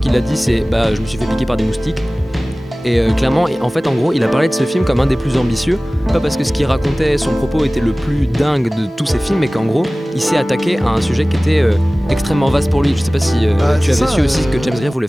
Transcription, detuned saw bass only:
0.09 A1
0.47 E1
1.96 A1
2.34 C2
3.09 A1
4.97 E1
5.93 G1
6.09 A1
6.47 E1
8.18 C2
9.09 E1
10.97 E2
11.93 D1
12.10 E1
12.47 E2
13.97 E1
14.34 G1

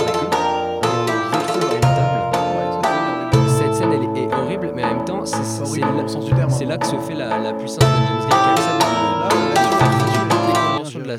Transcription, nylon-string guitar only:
Already playing: F2 A#3 D4 F4
0.30 A#3 D4 F4
0.81 A#2
1.31 A#3 D4 F4
1.82 F2
2.31 F3 A#3 D4
2.82 A#3 D4
3.32 A2
3.82 A3 C#4 E4
4.30 E2
4.82 A3 C#4 E4
5.32 A2
5.81 A3 C#4 E4
6.32 E2
6.81 A3 C#4 E4
7.33 A3 C#4 E4
7.81 A2
8.32 E3 C#4 E4
8.82 E2
9.32 A3 C#4 E4
9.81 A2
10.30 A3 C#4 E4

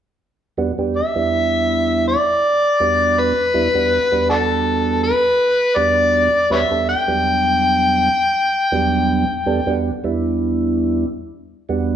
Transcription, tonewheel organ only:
0.57 E2 G3 B3 D4 F#4
0.78 E2 G3 B3 D4 G4
1.15 E2 G3 B3 D4 E4
2.80 E2 G3 B3 D4 F#4
3.54 E2 G3 B3 D4 E4
3.74 E2 G3 B3 D4 F#4
4.12 E2 G3 B3 D4 F#4
5.76 E2 G3 B3 D4 F#4
6.50 E2 G3 B3 D4 F#4
6.71 E2 G3 B3 D4 A4
7.07 E2 F#3 G3 B3 D4
8.72 E2 F#3 G3 B3 D4
9.46 E2 G3 B3 D4 A4
9.66 E2 G3 B3 D4 F#4
10.04 E2 G3 B3 D4 E4
11.69 E2 G3 B3 D4 F#4

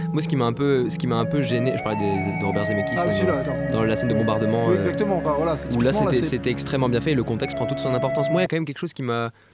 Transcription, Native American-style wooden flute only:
1.18 C#5 D#5
1.49 D#5
1.64 E5
1.78 F#5
1.91 A5
2.00 G#5
2.14 F#5
2.53 D#5
3.36 C#5
7.41 F#5
7.49 E5 F#5

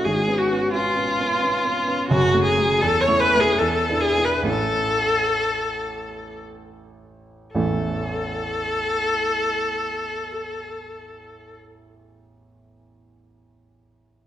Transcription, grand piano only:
0.05 G#1
0.28 B3 C#4
0.51 B3 C#4
0.74 B3 C#4
0.97 B3 C#4
1.19 B3 C#4
1.42 B3 C#4
1.65 B3 C#4
1.88 B3 C#4
2.10 F#1 F#2
2.34 A3 C#4
2.58 A3 C#4
2.82 E2
3.08 A3 C#4 E4
3.35 A3 C#4 E4
3.60 E2
3.88 B3 D4 E4
4.18 B3 D4 E4
4.43 A1 A3 C#4 E4
7.55 A1 E2 E3 A3 C#4 E4

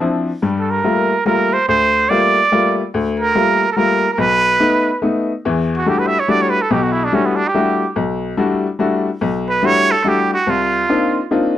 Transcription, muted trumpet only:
0.59 A4
0.70 A#4
1.26 A#4
1.53 C5
1.69 C5
2.09 D5
3.20 A#4
3.72 A4
3.76 A#4
4.13 A#4
4.20 B4
5.77 F#4
5.89 G4
5.99 B4
6.07 E5
6.19 C#5
6.30 D5
6.42 C#5
6.50 B4
6.62 A4
6.72 G4
6.83 F#4
6.92 E4
7.04 D4
7.15 C#4
7.26 B3
7.36 D4
7.48 G4
9.49 B4
9.66 C#5
9.91 A4
10.08 G4
10.34 F#4
10.50 F4

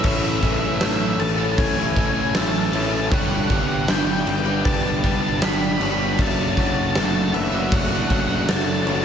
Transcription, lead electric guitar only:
0.05 E5
0.13 E5
0.21 E5
0.28 E5
0.37 E5
0.43 E5
0.53 E5
0.61 E5
0.68 E5
0.76 E5
0.85 E5
0.93 E5
1.00 E5
1.08 E5
1.20 A5
1.29 A5
1.36 A5
1.43 A5
1.52 A5
1.59 G#5
1.67 G#5
1.74 G#5
1.82 G#5
1.90 G#5
1.98 G#5
2.06 G#5
2.13 G#5
2.21 G#5
2.29 G#5
2.35 A5
2.43 A5
2.51 A5
2.60 A5
2.65 A5
2.75 A5
2.83 A5
2.91 A5
2.98 A5
3.06 A5
3.11 F#5
3.20 F#5
3.27 F#5
3.35 F#5
3.44 F#5
3.52 F#5
3.59 F#5
3.68 F#5
3.75 F#5
3.83 F#5
3.89 G5
3.97 G5
4.05 G5
4.13 G5
4.21 G5
4.29 G5
4.36 G5
4.43 G5
4.53 G5
4.61 G5 A5
4.73 A5
4.81 A5
4.88 A5
4.96 A5
5.04 A5
5.11 A5
5.20 A5
5.28 A5
5.37 A5
5.42 B5
5.50 B5
5.58 B5
5.66 B5
5.74 B5
5.83 B5
5.90 B5
5.98 B5
6.06 B5
6.13 B5
6.20 A5
6.27 A5
6.35 A5
6.43 A5
6.51 A5
6.59 A5
6.67 A5
6.74 A5
6.82 A5
6.91 A5
6.99 A5
7.06 A5
7.15 A5
7.22 A5
7.34 E5
7.41 E5
7.48 E5
7.55 E5
7.62 E5
7.72 F#5
7.80 F#5
7.88 F#5
7.95 F#5
8.04 F#5
8.12 F#5
8.20 F#5
8.26 F#5
8.36 F#5
8.43 F#5
8.49 A5
8.57 A5
8.64 A5
8.72 A5
8.81 A5
8.88 A5
8.96 A5

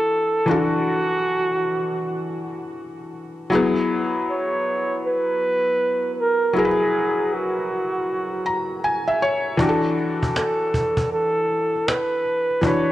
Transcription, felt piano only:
Already playing: E3 D4 F#4 A4
0.46 E3 D4 F#4
0.51 A4
3.50 F#3 E4 G#4
3.55 B3
6.53 F#3 E4 G#4
6.58 A#4
6.65 B4
8.46 A#5
8.84 G#5
9.08 E5
9.22 C#5
9.57 E3 D4 F#4
9.62 G4
9.69 A4
12.61 E3 D4 F#4
12.67 B4

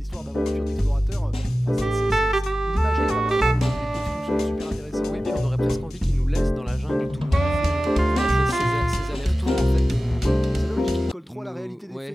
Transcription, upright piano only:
0.34 A3 D4 G4 B4
1.67 A3 D4 G4 B4
2.97 A3 D4 G4 B4
4.28 A3 D4 G4 B4
4.93 A3 D4 G4 B4
5.25 C#4 F#4 B4 D5
5.58 A3 D4 G4 B4
6.35 A3 D4 G4 C5
6.88 A3 D4 G4 C5
7.85 A3 D4 G4 C5
9.47 G3 C4 F4 A#4
10.24 A3 D4 G4 C5
10.76 G3 C4 F4 A#4

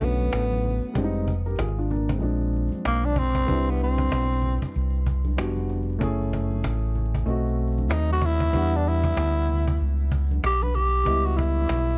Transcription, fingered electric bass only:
Already playing: B1
0.33 A1
0.83 muted fingered electric bass stroke
0.96 F1
1.59 G#1
2.22 A#1
2.73 muted fingered electric bass stroke
2.85 B1
3.49 C2
4.12 B1
4.76 C2
5.38 F1
6.02 F#1
6.65 A1
7.26 B1
7.90 D#2
8.54 E2
9.17 D2
9.81 C#2
10.43 B1
11.06 C#2
11.69 B1

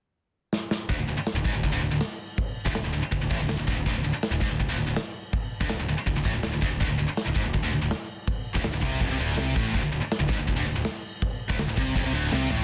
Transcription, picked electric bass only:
0.89 D1
0.98 D1
1.07 D1
1.16 muted picked electric bass stroke
1.34 D1
1.45 G#1
1.53 D1
1.63 D1
1.72 D1
1.81 D1
1.91 D1
2.66 D1
2.75 D1
2.84 D1
2.94 D1
3.04 muted picked electric bass stroke
3.12 D1
3.23 D1
3.31 A1
3.39 D1
3.49 D1
3.59 D1
3.68 D1
3.76 D1
3.86 D1
3.95 D1
4.04 D1
4.14 muted picked electric bass stroke
4.31 D1
4.41 G#1
4.50 D1
4.59 D1
4.68 D1
4.78 D1
4.87 D1
5.61 D1
5.70 D1
5.78 D1
5.88 D1
5.97 muted picked electric bass stroke
6.07 D1
6.15 D1
6.25 A1
6.35 D1
6.44 D1
6.54 D1
6.62 D1
6.72 D1
6.80 D1
6.90 D1
6.99 D1
7.09 muted picked electric bass stroke
7.27 D1
7.35 G#1
7.46 D1
7.54 D1
7.63 D1
7.73 D1
7.81 D1
8.55 D1
8.64 D1
8.72 D1
8.83 C2
9.01 F1
9.09 C2
9.18 D1
9.36 C2
9.56 A1
9.74 D1
9.83 D1
9.92 D1
10.02 muted picked electric bass stroke
10.20 D1
10.30 G#1
10.39 D1
10.48 D1
10.58 D1
10.67 D1
10.76 D1
11.50 D1
11.58 D1
11.68 D1
11.77 C2
11.95 F1
12.04 C2
12.14 D1
12.32 C2
12.50 A1

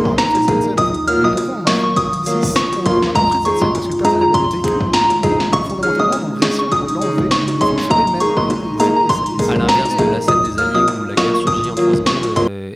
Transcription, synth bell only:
0.18 A#5
0.78 D#6
1.07 F6
1.24 D#6
1.67 C#6
1.84 C#6
1.97 D#6
2.56 C#6
2.86 C6
3.15 A#5
3.45 C#6
3.62 C6
4.05 A#5
4.21 A#5
4.34 C6
4.94 A#5
5.53 C#6
5.83 F6
5.99 D#6
6.42 C#6
6.59 C#6
6.72 D#6
7.31 C#6
7.61 C6
7.91 A#5
8.20 C#6
8.37 C6
8.80 A#5
8.96 A#5
9.09 C6
9.69 A#5
10.28 D#6
10.58 F6
10.75 D#6
11.17 C#6
11.34 C#6
11.47 D#6
12.07 C#6
12.36 C6

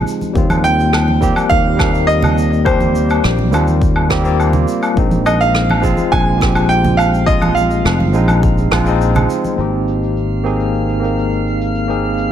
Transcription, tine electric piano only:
Already playing: F3 G#3 C4 D#4 F4
0.33 G3 A#3 C4
0.38 F4
1.21 G3 A#3 C4 G4
1.77 G3 A#3 C4
1.82 A#4
2.64 G3 A#3 C4 G4
3.51 G3 A#3 C4 F4
4.09 G3 A#3 C4 G4
4.22 G3 A#3 C4
4.27 F4
4.94 F3 G#3 C4
4.99 D#4
5.82 F3 G#3 C4 F4
6.38 F3 G#3 C4
6.43 G4
7.26 F3 G#3 C4 F4
8.13 F3 G#3 C4 D#4
8.71 F3 G#3 C4 F4
8.84 F3 G#3 C4
8.89 D#4
9.55 A#3 C4 D#4
9.60 G4
10.43 A#3 C4 D#4 G#4
11.00 A#3 C4 D#4
11.05 A#4
11.88 A#3 C4 D#4 G#4

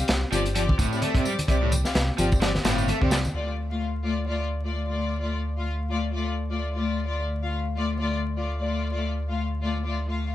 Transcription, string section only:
0.00 C4 G4 F5
0.32 C4 G4 D5
0.56 C4 G4 D5
0.92 C4 G4 D5
1.16 C4 G4 D5
1.48 C4 G4 D5
1.85 C4 G4 F5
2.19 C4 G4 D5
2.42 C4 G4 D5
2.65 C4 G4 F5
3.02 C4 G4 D5
3.35 A3 F4 D5
3.71 A3 F4 F5
4.05 A3 F4 D5
4.28 A3 F4 D5
4.64 A3 F4 D5
4.88 A3 F4 D5
5.21 A3 F4 D5
5.58 A3 F4 F5
5.91 A3 F4 D5
6.14 A3 F4 D5
6.51 A3 F4 D5
6.74 A3 F4 D5
7.07 A3 F4 D5
7.44 A3 F4 F5
7.77 A3 F4 D5
8.00 A3 F4 D5
8.37 A3 F4 D5
8.60 A3 F4 D5
8.93 A3 F4 D5
9.29 A3 F4 F5
9.63 A3 F4 D5
9.86 A3 F4 D5
10.09 A3 F4 F5

